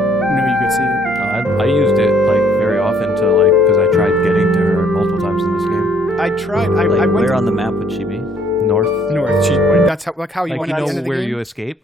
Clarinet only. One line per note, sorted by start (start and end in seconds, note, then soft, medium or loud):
0.00 0.24 D5 medium
0.22 1.07 G5 medium
1.05 1.44 F5 medium
1.45 2.71 C5 medium
2.69 3.50 D5 medium
3.51 3.94 C5 medium
3.92 4.75 A4 medium
4.76 5.20 G4 medium
5.18 6.10 F4 medium
6.08 6.40 A4 medium
6.54 7.89 G4 medium
9.27 9.88 D5 medium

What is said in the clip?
know you could see it. Oh, I I used it like very often to like because I tried getting to her multiple times in this game. I tried. I, Like, I went where to on the map would she be? North, north. She. Wait, north. That's how like how you like went you know end of the where you escape,